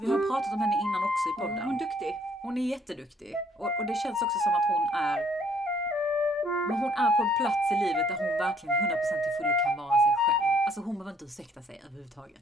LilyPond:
\new Staff \with { instrumentName = "Flute" } { \time 6/8 \key g \phrygian \tempo 4. = 79 g'8 g''8 aes''8 c'''4 f''8 | g''4. r4. | e''8 f''8 g''8 bes''8 aes''4 | g''8 ees''8 g''8 f''8 d''4 |
f'8 g''8 aes''8 bes''8 g''4 | f''8 ees''8 g''8 f''8 ees''4 | f''8 g''8 aes''8 bes''8 g''8 r8 | }